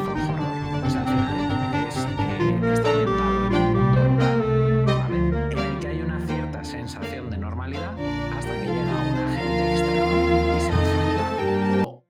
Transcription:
Already playing: clarinet G4, violin section G5
0.05 double bass section G1, viola section A#3, violin section D5
0.15 double bass section G1, cello section D#3, viola section A#3, clarinet D#4, violin section A#4
0.28 double bass section G1, viola section A#3, violin section G4
0.38 double bass section F#1, cello section D3, clarinet D4, viola section D4, violin section D5 A5
0.61 double bass section F#1, viola section D4, violin section F#4
0.73 double bass section F#1, viola section D4, violin section D5
0.82 double bass section F#1, cello section C3, clarinet C4, viola section D4, violin section A4
0.95 double bass section F#1, viola section D4, violin section F#4
1.05 double bass section G1, cello section C3, clarinet C4, viola section D4, violin section D5 A#5
1.17 double bass section G1, viola section D4, violin section A#4
1.28 double bass section G1, cello section D3, clarinet D4, viola section D4, violin section G4
1.38 double bass section G1, viola section D4, violin section D5
1.50 double bass section G1, cello section C3, clarinet C4, viola section D4, violin section A#4
1.61 double bass section G1, viola section D4, violin section G4
1.72 double bass section G1, cello section D3, viola section D4, clarinet D4, violin section D5
1.94 double bass section G1, cello section C3, clarinet C4, viola section D4, violin section G4
2.06 double bass section G1, viola section D4, violin section D5
2.17 double bass section G1, cello section D3, viola section D4, clarinet D4, violin section A#4
2.28 double bass section G1, viola section D4, violin section G4
2.39 double bass section A#1, timpani A#2, cello section F3, clarinet F4
2.62 cello section A#3, clarinet A#4
2.84 cello section A3, viola section D4, clarinet A4, violin section D5 A#5
3.06 double bass section A#1, cello section G3, clarinet G4
3.50 cello section F3, viola section D4, clarinet F4, violin section D5 G5
3.74 double bass section C2, cello section G3, clarinet G4
3.96 cello section C4, clarinet C5
4.18 cello section A#3, viola section C4, clarinet A#4, violin section D#5 G5
4.40 double bass section C2, cello section A3, clarinet A4
4.86 cello section G3, viola section C4, clarinet G4, violin section D#5
5.08 double bass section D2, cello section F3, clarinet F4
5.32 cello section A#3, clarinet A#4
5.55 cello section G3, viola section A#3, clarinet G4, violin section D5 F5
5.79 double bass section D#2, cello section F3, clarinet F4
6.28 cello section D#3, viola section A#3, clarinet D#4, violin section C5 G5
6.52 double bass section F2, cello section D3, clarinet D4
7.01 viola section A#3, violin section D5 F5
7.25 double bass section F2
7.74 viola section A3, violin section C5 F5
7.97 double bass section A#1, cello section D3, french horn section D4, violin section D4 D5, viola section D4, flute F4, clarinet F4, oboe A#5
8.09 violin section A#3
8.20 violin section D4
8.31 violin section A#3
8.42 cello section G3, violin section D4 G5, french horn section G4, viola section G4, flute A#4
8.54 violin section A#3
8.65 double bass section C2, cello section F3, violin section C4 F5, clarinet D#4, french horn section F4, viola section F4, flute A4, oboe A5
8.77 violin section A3
8.89 cello section D#3, violin section C4 D#5, french horn section D#4, viola section D#4, flute G4
9.02 violin section A3
9.14 cello section C3, french horn section C4, violin section C4 C5, viola section C4, flute D#4
9.26 violin section A3
9.36 double bass section D2, cello section F3, clarinet D4, violin section D4 F5, viola section F4, french horn section F4, flute A#4, oboe A#5
9.48 violin section A#3
9.60 violin section D4
9.72 violin section A#3
9.82 violin section D4
9.94 violin section A#3
10.03 double bass section D#2, clarinet C4, violin section D#4, oboe C6
10.14 violin section C4
10.26 violin section D#4
10.37 violin section C4
10.48 violin section D#4
10.60 violin section C4
10.69 double bass section F2, timpani F2, cello section D#3, violin section A3 D#5, clarinet C4, viola section D#4, french horn section D#4, flute A4, oboe A5
11.15 cello section A3, french horn section A4, viola section A4, flute C5, violin section A5
11.38 double bass section G2, cello section G3, violin section A#3 G5, clarinet D4, french horn section G4, viola section G4, flute A#4, oboe A#5
11.47 violin section A5
11.55 violin section G5
11.62 violin section A5
11.72 violin section G5
11.80 violin section A5

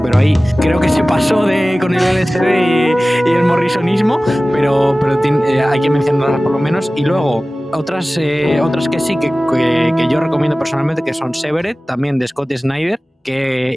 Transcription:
Already playing: ambient pad E2 B2 G#3 B4 D#5, felt piano E2 B2 G#3 B3 E4 F#4, flugelhorn E4
0.13 mid tom
0.35 floor tom
0.58 felt piano B1 F#2 F#3 B3 D#4 B4, ambient pad B2 B3 D#4 F#4 F#5, flugelhorn D#4
1.95 flugelhorn F#4
2.38 felt piano F#3 B3 D#4 B4, flugelhorn F#4
2.87 flugelhorn B4
3.81 flugelhorn A4
4.26 felt piano C#2 C#3 F#3 A3 C#4 A4, ambient pad C#3 C#4 A4 C#5
6.27 felt piano F#3 A3 C#4 A4
8.43 felt piano E2 F#3 B3, ambient pad E4 B4
8.47 ambient pad E3 F#4 G#4, felt piano E4 G#4, flugelhorn E4

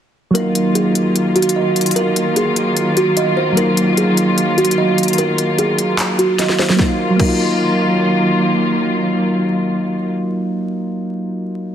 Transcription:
0.31 synth keys F#3 A#3
0.35 string section D#3 F#3 A#3 F4, synth keys D#4, kalimba A#4, closed hi-hat
0.40 synth keys F4
0.55 closed hi-hat
0.75 kalimba G#4, closed hi-hat
0.95 closed hi-hat
1.16 closed hi-hat
1.36 kalimba F#4, closed hi-hat
1.42 closed hi-hat
1.49 closed hi-hat
1.56 kalimba D#5
1.76 closed hi-hat
1.81 closed hi-hat
1.86 closed hi-hat
1.91 closed hi-hat
1.96 kalimba A#4, closed hi-hat
2.16 closed hi-hat
2.36 kalimba G#4, closed hi-hat
2.56 closed hi-hat
2.77 closed hi-hat
2.97 kalimba F#4, closed hi-hat
3.17 kalimba D#5, closed hi-hat
3.37 kalimba C5
3.52 synth keys F#3 A#3
3.57 synth keys D#4, kalimba A#4, closed hi-hat
3.61 synth keys F4
3.77 closed hi-hat
3.97 kalimba G#4, closed hi-hat
4.17 closed hi-hat
4.38 closed hi-hat
4.58 kalimba F#4, closed hi-hat
4.65 closed hi-hat
4.71 closed hi-hat
4.78 kalimba D#5
4.98 closed hi-hat
5.03 closed hi-hat
5.08 closed hi-hat
5.13 closed hi-hat
5.18 kalimba A#4, closed hi-hat
5.38 closed hi-hat
5.58 kalimba G#4, closed hi-hat
5.78 closed hi-hat
5.99 clap, closed hi-hat
6.19 kalimba F#4, closed hi-hat
6.39 kalimba D#5, snare, closed hi-hat
6.49 snare
6.59 kalimba C5, snare
6.69 synth keys F#3, snare
6.76 string section D#3 F#3 A#3 F4, synth keys A#3, kalimba A#4, kick, snare
6.82 synth keys D#4
6.88 synth keys F4
7.10 synth keys F#3
7.16 synth keys A#3, kalimba A#4, kick, crash
7.22 synth keys D#4
7.28 synth keys F4

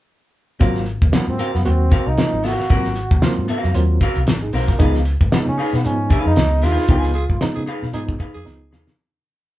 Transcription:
0.60 fingered electric bass G#1, reed electric piano F#3 A#3 C4 F4, clean electric guitar C4 F#4 A#4 F5, kick, closed hi-hat
0.76 snare, closed hi-hat
0.86 closed hi-hat
1.02 fingered electric bass D#2, kick
1.12 reed electric piano F#3 A#3 C4 F4, trombone B3, muted fingered electric bass stroke, snare, closed hi-hat
1.28 fingered electric bass G#2, trombone C4
1.38 clean electric guitar C4 F#4 A#4 F5, closed hi-hat
1.54 fingered electric bass F#2, trombone B3, snare
1.65 fingered electric bass D#2, reed electric piano F#3 A#3 C4 F#4, trombone C4, closed hi-hat
1.90 clean electric guitar C4 F#4 A#4 F5, kick, closed hi-hat
2.07 fingered electric bass C2, trombone D#4
2.18 reed electric piano F#3 A#3 C4 F4, muted fingered electric bass stroke, snare, closed hi-hat
2.33 fingered electric bass G#1
2.43 clean electric guitar C4 F#4 A#4 F5, trombone F#4, snare, open hi-hat
2.60 snare
2.70 fingered electric bass G#1, reed electric piano F#3 A#3 C4 F4, clean electric guitar C4 F#4 A#4 F#5, kick, closed hi-hat
2.85 snare, closed hi-hat
2.96 closed hi-hat
3.11 fingered electric bass D#2, kick
3.22 reed electric piano F#3 A#3 C4 F4, muted fingered electric bass stroke, snare, closed hi-hat
3.38 fingered electric bass G#2
3.48 clean electric guitar C4 F#4 A#4 F5, closed hi-hat
3.64 fingered electric bass F#2, snare
3.74 fingered electric bass D#2, reed electric piano F#3 A#3 C4 F4, closed hi-hat
4.01 clean electric guitar C4 F#4 A#4 F5, kick, closed hi-hat
4.16 fingered electric bass C2, closed hi-hat
4.27 fingered electric bass G#1, snare, closed hi-hat
4.42 reed electric piano D#4 G#4
4.53 fingered electric bass B1, clean electric guitar C4 F#4 A#4 F5, reed electric piano F#4 C5, snare, open hi-hat
4.68 reed electric piano F4 A#4, kick, snare
4.79 fingered electric bass C#2, reed electric piano F3 G#3 B3 D#4, clean electric guitar D#4 G#4 B4 F5, kick, closed hi-hat
4.95 snare, closed hi-hat
5.05 closed hi-hat
5.21 fingered electric bass G#2, kick
5.31 reed electric piano F3 G#3 B3 D#4, trombone B3, muted fingered electric bass stroke, snare, closed hi-hat
5.47 fingered electric bass C#3, trombone C#4
5.58 clean electric guitar D#4 G#4 B4 F5, open hi-hat
5.73 fingered electric bass B2, trombone B3, snare
5.84 fingered electric bass G#2, reed electric piano F3 G#3 B3 D#4, trombone C#4, closed hi-hat
6.10 clean electric guitar D#4 G#4 B4 F5, kick, closed hi-hat
6.26 fingered electric bass F2, trombone D#4
6.36 fingered electric bass C#2, reed electric piano F3 G#3 B3 D#4, snare, closed hi-hat
6.62 fingered electric bass D#2, clean electric guitar D#4 G#4 B4 F5, trombone F4, snare, open hi-hat
6.78 snare
6.88 fingered electric bass C#2, reed electric piano F3 G#3 B3 D#4, clean electric guitar D#4 G#4 B4 G#5, kick, closed hi-hat
7.03 snare, closed hi-hat
7.14 tenor saxophone G#4, closed hi-hat
7.30 fingered electric bass G#2, kick
7.41 reed electric piano F3 G#3 B3 D#4, muted fingered electric bass stroke, snare, closed hi-hat
7.55 fingered electric bass C#3, tenor saxophone G#4
7.66 clean electric guitar D#4 G#4 B4 F5, closed hi-hat
7.82 fingered electric bass B2, snare
7.93 fingered electric bass G#2, reed electric piano F3 G#3 B3 D#4, tenor saxophone G#4, closed hi-hat
8.09 kick
8.19 clean electric guitar D#4 G#4 B4 F5, kick, closed hi-hat
8.34 fingered electric bass F2, tenor saxophone G#4, closed hi-hat
8.45 fingered electric bass C#2, reed electric piano F3 G#3 B3 D#4, snare
8.71 fingered electric bass D#2, clean electric guitar D#4 G#4 B4 F5, snare
8.87 snare

